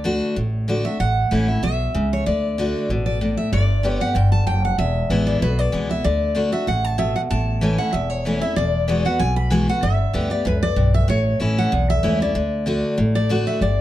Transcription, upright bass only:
0.00 0.20 D2 medium
0.37 0.83 A1 medium
1.00 1.23 A1 medium
1.32 1.58 A1 medium
1.63 1.90 B1 medium
1.95 2.21 C#2 medium
2.27 2.72 D2 medium
2.89 3.35 A1 medium
3.52 3.98 G1 medium
4.15 4.42 G1 medium
4.46 4.73 F#1 medium
4.78 5.01 E1 medium
5.10 5.36 A1 medium
5.41 5.68 B1 medium
5.73 6.00 C#2 medium
6.05 6.51 D2 loud
6.67 7.13 A1 medium
7.31 7.76 A1 loud
7.94 8.39 E1 medium
8.57 9.03 E1 medium
9.20 9.66 B1 medium
9.83 10.06 G1 loud
10.14 10.41 D2 loud
10.45 10.72 C#2 loud
10.76 11.04 B1 loud
11.09 11.32 A1 loud
11.40 11.67 A1 medium
11.73 11.99 B1 loud
12.04 12.31 C#2 loud
12.35 12.81 D2 medium
12.98 13.44 A1 medium
13.61 13.80 G1 medium

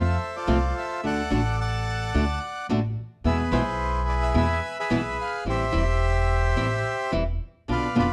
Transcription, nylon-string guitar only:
0.47 0.57 C3 medium
0.47 0.57 F3 medium
0.47 0.57 A3 medium
0.47 0.57 C4 medium
0.47 0.57 F4 medium
1.03 1.20 D3 medium
1.03 1.21 A3 medium
1.03 1.21 D4 medium
1.03 1.21 F#4 medium
1.30 1.40 D3 medium
1.30 1.40 A3 medium
1.30 1.40 D4 medium
1.30 1.40 F#4 medium
2.14 2.23 D3 medium
2.14 2.24 A3 medium
2.14 2.23 D4 medium
2.14 2.24 F#4 medium
2.70 2.79 D3 medium
2.70 2.79 A3 medium
2.70 2.79 D4 medium
2.70 2.79 F#4 medium
3.24 3.42 B2 medium
3.24 3.42 E3 medium
3.24 3.42 G#3 medium
3.24 3.42 B3 medium
3.24 3.42 E4 medium
3.52 3.61 B2 medium
3.52 3.61 E3 medium
3.52 3.61 G#3 medium
3.52 3.62 B3 medium
3.52 3.62 E4 medium
4.34 4.44 B2 medium
4.34 4.44 E3 medium
4.34 4.44 G#3 medium
4.34 4.45 B3 medium
4.34 4.44 E4 medium
4.90 5.00 B2 medium
4.90 5.00 E3 medium
4.90 5.00 G#3 medium
4.90 5.00 B3 medium
4.90 5.00 E4 medium
5.46 5.63 E3 medium
5.46 5.63 G3 medium
5.46 5.64 C4 medium
5.46 5.64 E4 medium
5.72 5.82 E3 medium
5.72 5.83 G3 medium
5.72 5.83 C4 medium
5.72 5.83 E4 medium
6.56 6.66 E3 medium
6.56 6.66 G3 medium
6.56 6.67 C4 medium
6.56 6.66 E4 medium
7.12 7.22 E3 medium
7.12 7.22 G3 medium
7.12 7.22 C4 medium
7.12 7.22 E4 medium
7.68 7.86 B2 medium
7.68 7.86 D3 medium
7.68 7.86 B3 soft
7.68 7.86 D4 medium
7.68 7.87 F4 medium
7.95 8.06 B2 medium
7.95 8.06 D3 medium
7.95 8.06 B3 medium
7.95 8.06 D4 medium
7.95 8.06 F4 medium

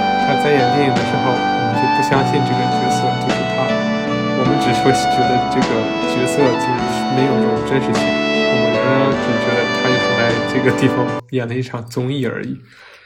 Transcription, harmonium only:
0.00 4.42 D3 medium
0.00 2.11 G3 medium
0.00 6.75 B3 medium
2.12 9.08 A3 medium
4.47 6.77 C#3 medium
4.47 9.09 E4 medium
6.78 9.10 D3 medium
6.78 9.10 F#4 medium
9.11 11.20 G3 medium
9.11 11.20 B3 medium
9.11 11.20 D4 medium

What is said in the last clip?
他在演电影的时候，我们就不相信这个角色就是他，我们只会觉得这个角色就是没有这种真实性，我们仍然只觉得他就是来这个地方演了一场综艺而已。